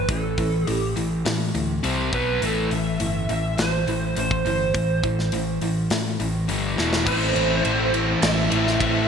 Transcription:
0.09 0.34 A1 medium
0.09 0.35 A2 medium
0.09 0.35 E3 medium
0.09 0.69 A4 medium
0.09 kick loud
0.09 open hi-hat medium
0.38 0.64 A1 medium
0.38 0.64 A2 medium
0.38 0.64 E3 medium
0.38 kick medium
0.38 open hi-hat medium
0.67 0.93 A1 medium
0.67 0.93 A2 medium
0.67 0.93 E3 medium
0.67 0.93 G4 medium
0.67 open hi-hat medium
0.96 1.22 A1 medium
0.96 1.22 A2 medium
0.96 1.23 E3 medium
0.96 open hi-hat soft
1.25 1.51 A2 medium
1.25 1.52 E3 medium
1.25 snare loud
1.25 open hi-hat medium
1.55 1.80 D2 medium
1.55 1.81 A2 medium
1.55 1.81 E3 medium
1.55 open hi-hat soft
1.83 2.10 C2 medium
1.83 2.11 C3 medium
1.83 2.11 G3 medium
1.83 2.11 C4 loud
1.83 open hi-hat medium
2.13 2.39 B1 medium
2.13 2.40 B2 medium
2.13 2.40 F#3 medium
2.13 2.41 B3 medium
2.13 2.43 B4 medium
2.13 kick loud
2.13 open hi-hat soft
2.42 2.67 A1 loud
2.42 2.69 A2 medium
2.42 2.70 E3 medium
2.42 2.70 A3 medium
2.42 2.73 A4 medium
2.42 open hi-hat medium
2.71 2.97 A1 medium
2.71 2.97 A2 medium
2.71 2.97 E3 medium
2.71 3.30 E5 loud
2.71 open hi-hat soft
3.00 3.26 G1 medium
3.00 3.26 A2 medium
3.00 3.26 E3 medium
3.00 open hi-hat medium
3.29 3.55 A1 medium
3.29 3.55 A2 medium
3.29 3.56 E3 medium
3.29 3.60 E5 loud
3.29 open hi-hat soft
3.58 3.84 A1 medium
3.58 3.85 A2 medium
3.58 3.85 E3 medium
3.58 4.17 C5 medium
3.58 snare loud
3.58 open hi-hat medium
3.87 4.13 A1 medium
3.87 4.14 A2 medium
3.87 4.14 E3 medium
3.87 open hi-hat soft
4.16 4.42 A1 medium
4.16 4.43 A2 medium
4.16 4.43 E3 medium
4.16 4.45 C5 medium
4.16 open hi-hat medium
4.31 kick medium
4.45 4.71 G1 medium
4.45 4.72 A2 medium
4.45 4.72 E3 medium
4.45 5.00 C5 medium
4.45 open hi-hat soft
4.74 5.00 A1 medium
4.74 5.01 A2 medium
4.74 5.01 E3 medium
4.74 kick medium
4.74 open hi-hat medium
5.03 5.29 A1 medium
5.03 5.30 A2 medium
5.03 5.30 E3 medium
5.03 kick medium
5.03 open hi-hat soft
5.19 snare soft
5.32 5.58 A1 medium
5.32 5.59 A2 medium
5.32 5.59 E3 medium
5.32 open hi-hat medium
5.61 5.87 A1 medium
5.61 5.88 A2 medium
5.61 5.88 E3 medium
5.61 open hi-hat soft
5.90 6.16 A2 medium
5.90 6.17 A2 medium
5.90 6.17 E3 medium
5.90 snare loud
5.90 open hi-hat medium
6.20 6.45 A1 medium
6.20 6.46 A2 medium
6.20 6.46 E3 medium
6.20 open hi-hat soft
6.48 6.75 G1 medium
6.48 6.76 G2 medium
6.48 6.76 D3 loud
6.48 6.76 G3 medium
6.48 open hi-hat medium
6.77 7.04 E1 medium
6.77 7.05 E2 medium
6.77 7.04 B2 medium
6.77 7.05 E3 medium
6.77 snare medium
6.93 snare medium
7.04 7.31 A1 medium
7.04 8.48 A2 medium
7.04 7.33 A2 loud
7.04 7.33 E3 loud
7.04 8.49 E3 medium
7.04 7.34 A3 loud
7.04 8.49 A3 loud
7.04 7.35 C4 loud
7.04 7.35 E4 loud
7.04 7.90 C5 loud
7.04 9.07 C5 medium
7.04 9.07 A5 medium
7.04 kick loud
7.04 crash loud
7.08 9.07 E4 medium
7.34 7.60 A1 medium
7.34 7.63 A2 medium
7.34 7.63 E3 medium
7.34 7.64 A3 medium
7.34 7.65 C4 medium
7.34 7.65 E4 loud
7.34 ride medium
7.64 8.14 A1 medium
7.64 7.92 A2 medium
7.64 7.92 E3 medium
7.64 7.93 A3 loud
7.64 7.93 C4 loud
7.64 7.93 E4 loud
7.64 ride loud
7.93 8.20 A2 medium
7.93 8.21 E3 loud
7.93 8.21 A3 medium
7.93 8.22 C4 loud
7.93 8.23 E4 loud
7.93 ride medium
8.22 8.47 A1 loud
8.22 8.51 A2 medium
8.22 8.51 E3 medium
8.22 8.52 A3 medium
8.22 8.52 C4 medium
8.22 8.53 E4 medium
8.22 8.77 E5 loud
8.22 snare loud
8.22 ride loud
8.50 8.76 A1 medium
8.50 8.78 A2 loud
8.50 8.78 A2 medium
8.50 8.79 E3 medium
8.50 8.79 E3 loud
8.50 8.78 A3 medium
8.50 8.79 A3 medium
8.50 8.80 C4 loud
8.50 8.80 E4 loud
8.50 ride medium
8.67 snare soft
8.79 9.07 A1 medium
8.79 9.07 A2 medium
8.79 9.07 E3 loud
8.79 9.07 E3 medium
8.79 9.07 A3 loud
8.79 9.07 C4 loud
8.79 9.07 E4 medium
8.79 9.07 E5 medium
8.79 kick medium
8.79 ride loud

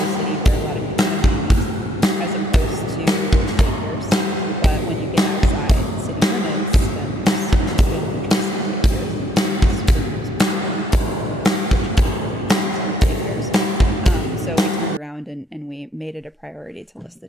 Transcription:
0.46 kick loud
0.46 open hi-hat medium
0.98 snare loud
0.98 open hi-hat soft
1.24 kick medium
1.50 kick medium
1.50 open hi-hat soft
2.02 snare loud
2.02 open hi-hat medium
2.53 kick medium
2.53 open hi-hat soft
3.07 snare loud
3.07 open hi-hat soft
3.33 kick medium
3.47 snare soft
3.59 kick medium
3.59 open hi-hat soft
4.11 snare loud
4.11 open hi-hat medium
4.64 kick medium
4.64 open hi-hat soft
5.17 snare loud
5.17 open hi-hat medium
5.43 kick medium
5.70 kick medium
5.70 open hi-hat soft
6.22 snare loud
6.22 open hi-hat medium
6.73 kick loud
6.73 open hi-hat soft
7.26 snare medium
7.26 open hi-hat soft
7.53 kick medium
7.67 snare soft
7.78 kick medium
7.78 open hi-hat soft
8.31 snare loud
8.31 open hi-hat medium
8.84 kick medium
8.84 open hi-hat medium
9.36 snare medium
9.36 open hi-hat soft
9.62 kick medium
9.87 kick loud
9.87 open hi-hat soft
10.40 snare loud
10.40 open hi-hat medium
10.92 kick loud
10.92 open hi-hat medium
11.45 snare loud
11.45 open hi-hat soft
11.71 kick medium
11.97 kick loud
11.97 open hi-hat soft
12.50 snare loud
12.50 open hi-hat medium
13.01 kick loud
13.01 open hi-hat soft
13.54 snare medium
13.54 open hi-hat soft
13.80 kick medium
14.06 kick loud
14.06 open hi-hat soft
14.57 snare loud
14.57 open hi-hat medium

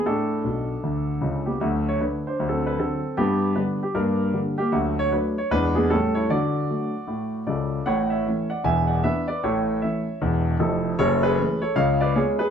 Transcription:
0.06 0.39 A2 medium
0.06 1.43 D4 medium
0.06 1.47 A4 medium
0.44 0.74 B1 soft
0.44 0.73 B2 medium
0.83 1.13 D2 medium
0.83 1.13 D3 medium
1.21 1.51 C#2 medium
1.21 1.51 C#3 medium
1.46 1.61 B3 soft
1.46 1.61 G4 medium
1.60 1.94 D2 medium
1.60 1.84 F#3 soft
1.60 1.86 A3 medium
1.60 1.87 F#4 medium
1.88 2.01 C#5 medium
2.00 2.22 D3 soft
2.00 2.22 A3 soft
2.00 2.25 D4 soft
2.00 2.27 B4 medium
2.27 2.47 D4 medium
2.27 2.48 C5 medium
2.39 2.73 D2 medium
2.39 2.63 F#3 soft
2.49 2.66 C4 soft
2.49 2.66 A4 medium
2.67 2.79 B4 medium
2.79 3.00 D3 soft
2.79 3.00 F#3 soft
2.79 3.16 C4 medium
2.79 3.18 A4 medium
3.17 3.51 G2 medium
3.17 3.55 B3 medium
3.17 3.56 G4 medium
3.56 3.78 D3 soft
3.56 3.78 G3 soft
3.56 3.78 B3 soft
3.56 3.81 D4 medium
3.56 3.82 B4 medium
3.83 3.96 G4 medium
3.95 4.28 G2 medium
3.95 4.18 A#3 medium
3.95 4.32 D4 medium
3.95 4.34 A#4 medium
4.33 4.55 D3 soft
4.33 4.55 G3 soft
4.33 4.56 A#3 soft
4.58 4.73 A#3 medium
4.58 4.73 G4 medium
4.72 5.06 D2 medium
4.72 4.96 F#3 medium
4.72 4.98 A3 medium
4.72 4.99 F#4 medium
4.99 5.13 C#5 medium
5.12 5.34 F#3 soft
5.12 5.34 A3 soft
5.12 5.37 D4 soft
5.12 5.39 B4 medium
5.38 5.52 C#5 medium
5.51 5.85 E2 medium
5.51 5.73 E3 soft
5.51 5.74 G#3 medium
5.51 5.74 D4 medium
5.51 5.76 B4 loud
5.75 5.90 B3 medium
5.75 5.91 G#4 medium
5.90 6.24 A2 medium
5.90 6.12 G3 soft
5.90 6.13 A3 soft
5.90 6.14 C#4 medium
5.90 6.14 A4 medium
6.15 6.29 E4 medium
6.15 6.30 C#5 medium
6.30 6.63 D3 medium
6.30 7.68 F#4 medium
6.30 7.45 D5 medium
6.69 6.91 F#3 soft
6.69 6.91 A3 soft
6.69 6.91 D4 soft
7.07 7.41 A2 medium
7.47 7.78 C#2 medium
7.47 7.78 C#3 medium
7.47 7.84 A4 soft
7.47 7.86 D5 medium
7.86 8.19 A1 medium
7.86 8.19 A2 medium
7.86 8.09 C#5 medium
7.86 8.10 F#5 medium
8.10 8.47 C#5 medium
8.10 8.49 E5 medium
8.26 8.48 E3 soft
8.26 8.48 A3 soft
8.26 8.48 C#4 soft
8.50 8.64 D5 medium
8.50 8.65 F#5 medium
8.64 8.98 E1 medium
8.64 8.98 E2 medium
8.64 8.87 E5 medium
8.64 8.88 G#5 medium
8.87 9.03 D5 medium
8.87 9.03 F#5 medium
9.04 9.25 E3 soft
9.04 9.25 B3 soft
9.04 9.26 D4 soft
9.04 9.26 B4 medium
9.04 9.27 E5 medium
9.28 9.42 B4 medium
9.28 9.43 D5 medium
9.43 9.76 A1 medium
9.43 9.76 A2 medium
9.43 9.80 A4 medium
9.43 9.82 C#5 medium
9.82 10.04 E3 soft
9.82 10.04 A3 soft
9.82 10.04 C#4 soft
9.82 10.57 C#5 medium
9.82 10.60 E5 medium
10.22 10.54 E1 medium
10.22 10.54 E2 medium
10.60 10.91 F1 medium
10.60 10.91 F2 medium
10.60 10.97 E4 medium
10.60 10.99 A4 medium
10.99 11.32 F#1 medium
10.99 11.32 F#2 medium
10.99 11.22 A4 medium
10.99 11.23 C#5 loud
11.23 11.60 G#4 medium
11.23 11.62 B4 medium
11.37 11.59 E3 soft
11.37 11.59 A3 soft
11.37 11.60 C#4 soft
11.62 11.76 A4 medium
11.62 11.75 C#5 medium
11.76 12.09 C#2 medium
11.76 12.09 C#3 medium
11.76 11.99 C#5 medium
11.76 12.00 F5 medium
12.01 12.16 B4 medium
12.01 12.16 D5 medium
12.15 12.37 G#3 medium
12.15 12.37 B3 soft
12.15 12.38 C#4 medium
12.15 12.38 G#4 medium
12.15 12.40 C#5 medium
12.39 12.50 G#4 medium
12.39 12.50 B4 medium

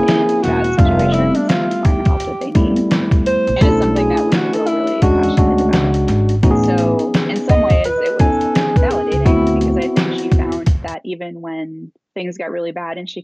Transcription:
0.00 0.68 A#3 medium
0.00 0.69 C4 medium
0.00 0.69 C#4 medium
0.00 0.69 E4 medium
0.00 0.44 G#4 loud
0.08 snare loud
0.08 closed hi-hat medium
0.29 closed hi-hat medium
0.43 0.74 E1 medium
0.43 0.79 F#4 medium
0.43 snare soft
0.43 closed hi-hat medium
0.64 closed hi-hat soft
0.77 1.27 F1 loud
0.77 2.06 G3 medium
0.77 2.06 A3 medium
0.77 2.07 B3 medium
0.77 0.87 D4 medium
0.77 1.14 F4 loud
0.77 kick loud
0.77 closed hi-hat medium
0.86 2.10 E5 medium
0.99 closed hi-hat medium
1.13 1.37 E4 medium
1.13 closed hi-hat medium
1.35 1.51 D4 medium
1.35 closed hi-hat soft
1.49 1.86 F4 medium
1.49 snare loud
1.49 closed hi-hat medium
1.71 closed hi-hat medium
1.85 2.55 G4 medium
1.85 kick medium
1.85 closed hi-hat medium
2.05 kick medium
2.05 closed hi-hat medium
2.20 closed hi-hat medium
2.41 closed hi-hat soft
2.55 3.51 G3 medium
2.55 3.51 A3 medium
2.55 3.51 B3 medium
2.55 3.52 E4 medium
2.55 kick medium
2.55 closed hi-hat medium
2.76 closed hi-hat soft
2.91 snare loud
2.91 closed hi-hat medium
3.12 kick loud
3.12 closed hi-hat medium
3.26 3.59 C5 loud
3.26 closed hi-hat medium
3.47 3.59 A#1 medium
3.47 closed hi-hat soft
3.61 4.09 B1 loud
3.61 4.89 A3 medium
3.61 4.89 C#4 medium
3.61 4.90 D4 medium
3.61 4.90 E4 medium
3.61 3.99 A4 loud
3.61 kick loud
3.61 closed hi-hat medium
3.82 closed hi-hat soft
3.96 4.35 G#4 medium
3.96 closed hi-hat medium
4.17 closed hi-hat medium
4.32 4.56 F#4 medium
4.32 snare loud
4.32 closed hi-hat medium
4.53 4.69 A4 medium
4.53 closed hi-hat medium
4.67 5.05 E4 medium
4.67 closed hi-hat medium
4.87 closed hi-hat soft
5.02 5.32 E2 medium
5.02 5.34 G#3 medium
5.02 5.34 C#4 medium
5.02 5.35 D4 medium
5.02 5.38 F#4 medium
5.02 5.35 F#4 medium
5.02 kick medium
5.02 closed hi-hat medium
5.23 closed hi-hat soft
5.37 5.67 D2 medium
5.37 6.33 G#3 medium
5.37 6.34 C#4 medium
5.37 6.34 D4 medium
5.37 6.34 F#4 medium
5.37 kick medium
5.37 closed hi-hat medium
5.58 closed hi-hat soft
5.73 6.03 C#2 loud
5.73 snare loud
5.73 closed hi-hat medium
5.94 closed hi-hat medium
6.08 6.38 G#1 loud
6.08 snare soft
6.08 closed hi-hat medium
6.29 closed hi-hat soft
6.43 6.91 A1 loud
6.43 7.71 B3 medium
6.43 7.72 C#4 medium
6.43 7.72 D#4 medium
6.43 6.52 F#4 medium
6.43 kick loud
6.43 closed hi-hat medium
6.51 7.75 G#4 loud
6.64 closed hi-hat medium
6.78 closed hi-hat medium
6.99 closed hi-hat soft
7.14 snare loud
7.14 closed hi-hat medium
7.36 closed hi-hat medium
7.49 7.83 D#5 loud
7.49 kick loud
7.49 closed hi-hat medium
7.70 kick medium
7.70 closed hi-hat soft
7.84 8.21 B4 loud
7.84 closed hi-hat medium
8.06 closed hi-hat soft
8.19 9.16 B3 medium
8.19 9.16 C#4 medium
8.19 9.16 D#4 medium
8.19 8.57 A4 medium
8.19 9.16 G#5 medium
8.19 kick medium
8.19 closed hi-hat medium
8.41 closed hi-hat soft
8.55 8.79 G#4 medium
8.55 snare loud
8.55 closed hi-hat medium
8.76 8.92 B4 medium
8.76 kick loud
8.76 closed hi-hat medium
8.91 9.26 G#4 medium
8.91 closed hi-hat medium
9.12 9.24 C#2 medium
9.12 closed hi-hat soft
9.25 9.74 D2 loud
9.25 10.53 B3 medium
9.25 10.53 C4 medium
9.25 10.54 E4 medium
9.25 9.59 E4 medium
9.25 10.54 F#4 medium
9.25 kick loud
9.25 closed hi-hat medium
9.47 closed hi-hat soft
9.61 closed hi-hat medium
9.82 closed hi-hat soft
9.96 snare loud
9.96 closed hi-hat medium
10.18 closed hi-hat medium
10.32 kick medium
10.32 closed hi-hat medium
10.52 closed hi-hat soft
10.66 kick medium
10.66 closed hi-hat medium
10.88 closed hi-hat soft

